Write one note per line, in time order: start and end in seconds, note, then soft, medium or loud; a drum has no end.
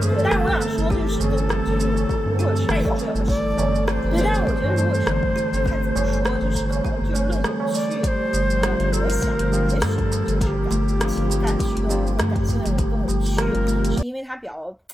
0.00 0.27 G2 medium
0.00 8.00 E3 medium
0.00 0.17 G3 medium
0.00 8.00 C4 medium
0.00 7.99 A4 medium
0.00 0.93 A4 loud
0.00 tabla ge medium
0.00 shaker medium
0.19 tabla tin soft
0.19 shaker soft
0.31 0.45 G1 loud
0.31 0.41 A3 medium
0.31 cross-stick medium
0.31 shaker soft
0.48 kick loud
0.48 tabla ge medium
0.61 0.76 D3 medium
0.61 shaker medium
0.78 1.17 G1 loud
0.78 shaker soft
0.90 1.06 G4 loud
0.90 1.23 G4 medium
0.90 kick loud
0.90 shaker soft
1.20 1.62 G1 loud
1.20 1.49 A3 medium
1.20 2.39 A4 loud
1.20 tabla na medium
1.20 tabla ge medium
1.20 shaker medium
1.37 tabla tin medium
1.37 shaker soft
1.49 1.65 G3 medium
1.49 cross-stick medium
1.49 shaker soft
1.67 2.06 G1 loud
1.80 1.89 A3 medium
1.80 shaker medium
1.96 tabla na medium
1.96 shaker soft
2.09 2.25 D3 medium
2.09 kick medium
2.09 shaker soft
2.26 2.65 G2 loud
2.26 tabla tin soft
2.26 tabla ge medium
2.39 2.55 G4 medium
2.39 2.98 A4 medium
2.39 tabla na medium
2.39 shaker medium
2.56 tabla na soft
2.56 shaker soft
2.69 2.82 G1 loud
2.69 2.97 A3 medium
2.69 cross-stick medium
2.69 shaker soft
2.85 kick loud
2.85 tabla na medium
2.98 3.14 G3 medium
2.98 shaker medium
3.15 3.54 G1 medium
3.15 shaker soft
3.28 3.37 A3 medium
3.28 3.84 D5 loud
3.28 kick loud
3.28 shaker soft
3.58 3.99 G1 loud
3.58 3.73 D3 medium
3.58 tabla na medium
3.58 tabla ge medium
3.58 shaker medium
3.74 tabla tin medium
3.74 shaker soft
3.88 4.03 G4 loud
3.88 3.94 D5 medium
3.88 cross-stick medium
3.88 shaker soft
3.93 4.15 C5 loud
4.04 4.43 G1 loud
4.17 4.46 A3 medium
4.17 7.40 C5 loud
4.17 shaker medium
4.34 tabla na medium
4.34 shaker soft
4.47 4.63 G3 medium
4.47 kick loud
4.47 shaker soft
4.63 5.03 G2 loud
4.63 tabla na medium
4.76 4.86 A3 medium
4.76 tabla ge medium
4.76 shaker medium
4.94 tabla tin soft
4.94 shaker soft
5.06 5.20 G1 loud
5.06 5.22 D3 medium
5.06 cross-stick loud
5.06 shaker soft
5.23 kick loud
5.23 tabla ge medium
5.36 5.52 G4 loud
5.36 shaker medium
5.53 5.92 G1 loud
5.53 shaker soft
5.66 5.94 A3 medium
5.66 kick loud
5.66 shaker soft
5.96 6.37 G1 loud
5.96 6.11 G3 medium
5.96 tabla na medium
5.96 tabla tin soft
5.96 tabla ge medium
5.96 shaker medium
6.12 tabla tin medium
6.12 shaker soft
6.25 6.34 A3 medium
6.25 cross-stick loud
6.25 shaker soft
6.41 6.81 G1 loud
6.55 6.71 D3 medium
6.55 kick medium
6.55 shaker medium
6.71 tabla na medium
6.71 shaker soft
6.85 7.00 G4 medium
6.85 kick medium
6.85 shaker soft
7.01 7.44 G1 medium
7.01 tabla tin soft
7.01 tabla ge medium
7.14 7.43 A3 medium
7.14 tabla na medium
7.14 shaker medium
7.31 tabla na soft
7.31 shaker soft
7.44 7.60 G3 medium
7.44 cross-stick medium
7.44 shaker soft
7.60 tabla na medium
7.74 7.83 A3 medium
7.74 8.04 D5 loud
7.74 shaker medium
7.91 shaker soft
8.03 14.03 F3 medium
8.03 8.13 G3 medium
8.03 14.03 G4 medium
8.03 8.08 D5 medium
8.03 kick loud
8.03 closed hi-hat medium
8.03 shaker soft
8.07 8.94 C5 loud
8.33 8.74 G1 loud
8.33 8.62 G3 medium
8.33 shaker medium
8.50 shaker soft
8.61 9.48 D3 medium
8.61 9.49 G3 medium
8.61 8.91 G3 medium
8.61 9.49 C4 medium
8.61 cross-stick loud
8.61 closed hi-hat medium
8.61 shaker soft
8.65 9.50 F4 medium
8.80 9.18 G1 loud
8.80 closed hi-hat soft
8.93 9.21 D3 medium
8.93 9.05 A4 loud
8.93 shaker medium
9.05 9.76 A#4 loud
9.10 closed hi-hat medium
9.10 shaker soft
9.22 9.38 A3 medium
9.22 kick loud
9.22 closed hi-hat medium
9.22 shaker soft
9.39 9.84 G1 medium
9.39 closed hi-hat soft
9.51 9.73 D3 medium
9.51 9.73 G3 medium
9.51 9.61 G3 medium
9.51 9.74 C4 medium
9.51 9.74 F4 loud
9.51 shaker medium
9.69 shaker soft
9.76 9.84 A#4 medium
9.82 10.23 G2 loud
9.82 10.10 G3 medium
9.82 10.41 A4 medium
9.82 cross-stick loud
9.82 closed hi-hat medium
9.82 shaker soft
9.98 kick loud
9.98 closed hi-hat soft
10.12 10.40 G3 medium
10.12 shaker medium
10.28 10.67 G1 loud
10.28 closed hi-hat soft
10.28 shaker soft
10.41 10.69 D3 medium
10.41 10.47 A4 medium
10.41 kick loud
10.41 closed hi-hat medium
10.41 shaker soft
10.46 12.45 G4 medium
10.71 11.12 G1 loud
10.71 10.86 A3 loud
10.71 shaker medium
10.88 shaker soft
10.99 11.85 D3 medium
10.99 11.86 G3 medium
10.99 11.10 G3 medium
10.99 11.87 C4 medium
10.99 11.87 F4 medium
10.99 cross-stick loud
10.99 closed hi-hat medium
10.99 shaker soft
11.17 11.56 G1 loud
11.17 closed hi-hat soft
11.30 11.58 G3 medium
11.30 shaker medium
11.47 closed hi-hat soft
11.47 shaker medium
11.59 11.88 G3 medium
11.59 kick loud
11.59 closed hi-hat medium
11.59 shaker soft
11.77 12.21 G1 medium
11.77 closed hi-hat soft
11.89 12.11 D3 medium
11.89 12.18 D3 medium
11.89 12.11 G3 medium
11.89 12.11 C4 medium
11.89 12.12 F4 medium
11.89 shaker medium
12.07 shaker soft
12.19 12.61 G2 loud
12.19 12.35 A3 loud
12.19 cross-stick loud
12.19 closed hi-hat medium
12.19 shaker soft
12.36 kick loud
12.36 closed hi-hat soft
12.49 12.58 G3 medium
12.49 kick medium
12.49 shaker medium
12.66 13.05 G1 loud
12.66 closed hi-hat soft
12.66 shaker soft
12.78 13.07 G3 medium
12.78 kick loud
12.78 closed hi-hat medium
12.78 shaker soft
13.08 13.50 G1 loud
13.08 13.37 G3 medium
13.08 shaker medium
13.26 shaker soft
13.36 14.03 D3 medium
13.36 13.66 D3 medium
13.36 14.03 G3 medium
13.36 14.03 C4 medium
13.36 14.03 F4 medium
13.36 13.94 A#4 loud
13.36 cross-stick loud
13.36 closed hi-hat medium
13.36 shaker soft
13.54 13.94 G1 loud
13.54 closed hi-hat soft
13.67 13.83 A3 loud
13.67 shaker medium
13.85 closed hi-hat soft
13.85 shaker soft
13.97 14.03 G3 medium
13.97 14.03 D5 loud
13.97 kick loud
13.97 closed hi-hat medium
13.97 shaker soft